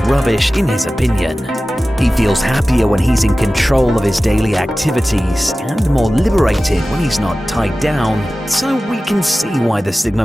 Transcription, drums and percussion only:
0.09 closed hi-hat medium
0.18 closed hi-hat soft
0.22 closed hi-hat medium
0.25 closed hi-hat medium
0.38 kick loud
0.38 closed hi-hat medium
0.58 closed hi-hat medium
0.78 closed hi-hat medium
0.89 closed hi-hat medium
0.98 kick loud
0.98 closed hi-hat soft
1.02 closed hi-hat medium
1.05 closed hi-hat medium
1.18 closed hi-hat medium
1.38 closed hi-hat medium
1.58 closed hi-hat medium
1.68 closed hi-hat medium
1.78 kick medium
1.78 closed hi-hat soft
1.81 closed hi-hat medium
1.85 closed hi-hat medium
1.98 kick loud
1.98 closed hi-hat medium
2.18 closed hi-hat medium
2.38 closed hi-hat medium
2.48 closed hi-hat medium
2.58 kick loud
2.58 closed hi-hat soft
2.62 closed hi-hat medium
2.65 closed hi-hat medium
2.78 closed hi-hat medium
2.98 kick medium
2.98 closed hi-hat medium
3.18 kick medium
3.18 closed hi-hat medium
3.29 closed hi-hat medium
3.38 closed hi-hat soft
3.42 closed hi-hat medium
3.45 closed hi-hat medium
3.58 kick loud
3.58 closed hi-hat medium
3.78 closed hi-hat medium
3.98 closed hi-hat medium
4.09 closed hi-hat medium
4.18 kick loud
4.18 closed hi-hat soft
4.22 closed hi-hat medium
4.25 closed hi-hat medium
4.38 closed hi-hat medium
4.58 closed hi-hat medium
4.78 closed hi-hat medium
4.89 closed hi-hat medium
4.98 kick medium
4.98 closed hi-hat soft
5.02 closed hi-hat medium
5.05 closed hi-hat medium
5.18 kick loud
5.18 closed hi-hat medium
5.38 closed hi-hat medium
5.58 closed hi-hat medium
5.69 closed hi-hat medium
5.78 kick medium
5.78 closed hi-hat soft
5.82 closed hi-hat medium
5.85 closed hi-hat medium
5.98 closed hi-hat medium
6.18 kick medium
6.18 closed hi-hat medium
6.38 kick medium
6.38 closed hi-hat medium
6.49 closed hi-hat medium
6.58 kick loud
6.58 crash medium

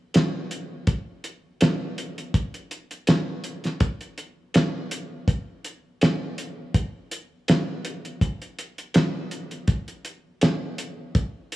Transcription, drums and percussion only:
0.14 snare loud
0.14 closed hi-hat medium
0.51 closed hi-hat medium
0.87 kick loud
0.87 closed hi-hat medium
1.24 closed hi-hat medium
1.61 snare loud
1.61 closed hi-hat medium
1.98 closed hi-hat medium
2.18 closed hi-hat soft
2.34 kick loud
2.34 closed hi-hat medium
2.54 closed hi-hat soft
2.71 closed hi-hat medium
2.91 closed hi-hat soft
3.07 snare loud
3.07 closed hi-hat medium
3.44 closed hi-hat medium
3.64 snare soft
3.64 closed hi-hat soft
3.80 kick loud
3.80 closed hi-hat medium
4.01 closed hi-hat soft
4.18 closed hi-hat medium
4.54 snare loud
4.54 closed hi-hat medium
4.91 closed hi-hat medium
5.28 kick loud
5.28 closed hi-hat medium
5.64 closed hi-hat medium
6.01 snare loud
6.01 closed hi-hat medium
6.38 closed hi-hat medium
6.74 kick loud
6.74 closed hi-hat loud
7.11 closed hi-hat medium
7.48 snare loud
7.48 closed hi-hat medium
7.85 closed hi-hat medium
8.05 closed hi-hat soft
8.21 kick loud
8.21 closed hi-hat medium
8.42 closed hi-hat soft
8.59 closed hi-hat medium
8.78 closed hi-hat soft
8.94 snare loud
8.94 closed hi-hat medium
9.31 closed hi-hat medium
9.51 closed hi-hat soft
9.68 kick loud
9.68 closed hi-hat medium
9.88 closed hi-hat soft
10.05 closed hi-hat medium
10.41 snare loud
10.41 closed hi-hat medium
10.78 closed hi-hat medium
11.15 kick loud
11.15 closed hi-hat medium
11.52 closed hi-hat medium

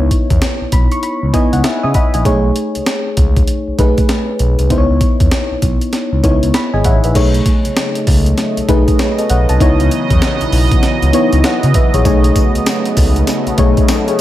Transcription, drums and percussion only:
0.11 kick medium
0.11 closed hi-hat medium
0.30 kick loud
0.30 closed hi-hat medium
0.42 snare loud
0.42 closed hi-hat medium
0.72 kick loud
0.72 closed hi-hat medium
0.92 closed hi-hat soft
1.03 closed hi-hat medium
1.34 kick loud
1.34 closed hi-hat medium
1.53 closed hi-hat medium
1.64 snare loud
1.64 closed hi-hat medium
1.94 kick loud
1.94 closed hi-hat medium
2.14 closed hi-hat medium
2.25 kick loud
2.25 closed hi-hat medium
2.56 closed hi-hat medium
2.75 closed hi-hat medium
2.86 snare loud
2.86 closed hi-hat medium
3.17 kick medium
3.17 closed hi-hat medium
3.36 kick medium
3.36 closed hi-hat soft
3.48 closed hi-hat medium
3.79 kick loud
3.79 closed hi-hat medium
3.98 kick medium
3.98 closed hi-hat medium
4.09 snare loud
4.09 closed hi-hat medium
4.39 closed hi-hat medium
4.59 closed hi-hat medium
4.70 kick loud
4.70 closed hi-hat medium
5.01 kick medium
5.01 closed hi-hat medium
5.20 kick loud
5.20 closed hi-hat medium
5.31 snare loud
5.31 closed hi-hat medium
5.62 kick medium
5.62 closed hi-hat medium
5.81 closed hi-hat soft
5.93 snare medium
5.93 closed hi-hat medium
6.24 kick loud
6.24 closed hi-hat medium
6.43 closed hi-hat medium
6.54 snare loud
6.54 closed hi-hat medium
6.84 kick loud
6.84 closed hi-hat medium
7.04 closed hi-hat medium
7.15 kick loud
7.15 closed hi-hat medium
7.15 crash medium
7.34 closed hi-hat medium
7.46 kick medium
7.46 closed hi-hat medium
7.65 closed hi-hat medium
7.77 snare loud
7.77 closed hi-hat medium
7.95 closed hi-hat soft
8.07 kick loud
8.07 open hi-hat medium
8.26 closed hi-hat medium
8.38 snare medium
8.38 closed hi-hat medium
8.57 closed hi-hat medium
8.69 kick loud
8.69 closed hi-hat medium
8.88 kick medium
8.88 closed hi-hat medium
8.99 snare loud
8.99 closed hi-hat medium
9.18 closed hi-hat medium
9.30 closed hi-hat medium
9.49 closed hi-hat medium
9.60 kick loud
9.60 closed hi-hat medium
9.80 closed hi-hat medium
9.91 closed hi-hat medium
10.10 kick loud
10.10 closed hi-hat medium
10.22 snare loud
10.22 closed hi-hat medium
10.41 closed hi-hat medium
10.52 open hi-hat medium
10.71 kick loud
10.71 closed hi-hat medium
10.83 snare medium
10.83 closed hi-hat medium
11.02 closed hi-hat medium
11.13 closed hi-hat medium
11.33 closed hi-hat medium
11.44 snare loud
11.44 closed hi-hat medium
11.63 closed hi-hat medium
11.74 kick loud
11.74 closed hi-hat medium
11.94 closed hi-hat medium
12.05 kick loud
12.05 closed hi-hat medium
12.05 tambourine medium
12.24 closed hi-hat medium
12.36 kick medium
12.36 closed hi-hat medium
12.36 tambourine medium
12.55 closed hi-hat medium
12.66 snare loud
12.66 closed hi-hat medium
12.66 tambourine medium
12.85 closed hi-hat soft
12.97 kick loud
12.97 open hi-hat medium
12.97 tambourine medium
13.16 closed hi-hat medium
13.27 snare medium
13.27 closed hi-hat medium
13.27 tambourine medium
13.47 closed hi-hat medium
13.58 kick loud
13.58 closed hi-hat medium
13.77 kick loud
13.77 closed hi-hat medium
13.88 snare loud
13.88 closed hi-hat medium
13.88 tambourine loud
14.08 closed hi-hat medium

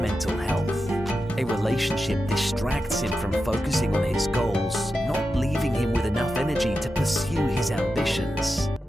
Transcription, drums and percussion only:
0.09 cowbell medium
0.09 high conga soft
0.28 cowbell medium
0.28 high conga loud
0.28 low agogo medium
0.48 cowbell medium
0.48 high conga soft
0.48 low conga medium
0.48 low agogo loud
0.48 claves medium
0.69 cowbell loud
0.89 high conga soft
0.89 low agogo medium
1.09 cowbell medium
1.09 high conga medium
1.09 low agogo loud
1.09 claves medium
1.30 cowbell medium
1.30 high conga medium
1.49 cowbell loud
1.49 high conga soft
1.49 low agogo medium
1.70 high conga soft
1.90 cowbell medium
1.90 high conga medium
1.90 low agogo loud
1.90 claves medium
2.11 high conga soft
2.31 cowbell loud
2.31 high conga soft
2.31 low agogo medium
2.52 high conga soft
2.71 cowbell medium
2.71 high conga medium
2.71 low agogo loud
2.71 claves medium
2.92 high timbale medium
3.12 cowbell loud
3.12 high conga soft
3.12 low agogo loud
3.12 claves medium
3.33 cowbell medium
3.33 high conga soft
3.53 cowbell medium
3.53 high conga loud
3.53 low agogo medium
3.73 cowbell medium
3.73 high conga soft
3.73 low conga medium
3.73 low agogo loud
3.73 claves medium
3.94 cowbell loud
3.94 high conga soft
3.94 low conga medium
4.14 low agogo medium
4.34 cowbell medium
4.34 high conga medium
4.34 low timbale medium
4.34 low agogo loud
4.34 claves medium
4.54 cowbell medium
4.54 high conga medium
4.75 cowbell loud
4.75 high conga soft
4.75 low agogo medium
4.95 high conga soft
5.14 cowbell medium
5.14 high conga medium
5.14 low agogo loud
5.14 claves medium
5.35 high conga soft
5.55 cowbell loud
5.55 high conga soft
5.55 low agogo medium
5.75 high conga soft
5.95 cowbell medium
5.95 high conga medium
5.95 low agogo loud
5.95 claves medium
6.16 high conga medium
6.36 cowbell loud
6.36 high conga soft
6.36 low agogo loud
6.36 claves medium
6.56 cowbell medium
6.56 high conga soft
6.76 cowbell medium
6.76 high conga medium
6.76 low agogo medium
6.96 cowbell medium
6.96 high conga soft
6.96 low conga medium
6.96 low agogo loud
6.96 claves medium
7.16 cowbell loud
7.16 high conga soft
7.37 high conga soft
7.37 low agogo medium
7.57 cowbell medium
7.57 high conga medium
7.57 low timbale medium
7.57 low agogo loud
7.57 claves medium
7.77 cowbell medium
7.77 high conga medium
7.97 cowbell loud
7.97 high conga soft
7.97 low agogo medium
8.18 high conga soft
8.37 cowbell medium
8.37 high conga loud
8.37 low agogo loud
8.37 claves medium
8.57 high conga soft

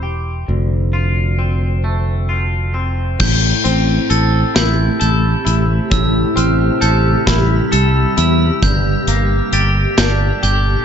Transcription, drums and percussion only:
3.20 kick medium
3.20 crash medium
3.65 closed hi-hat medium
4.10 closed hi-hat medium
4.56 snare medium
4.56 closed hi-hat medium
5.01 closed hi-hat medium
5.46 closed hi-hat medium
5.91 kick medium
5.91 closed hi-hat medium
6.37 closed hi-hat medium
6.82 closed hi-hat medium
7.27 kick medium
7.27 snare medium
7.27 closed hi-hat medium
7.73 closed hi-hat medium
8.18 closed hi-hat medium
8.63 kick medium
8.63 closed hi-hat medium
9.07 closed hi-hat medium
9.53 closed hi-hat medium
9.98 snare medium
9.98 closed hi-hat medium
10.43 closed hi-hat medium

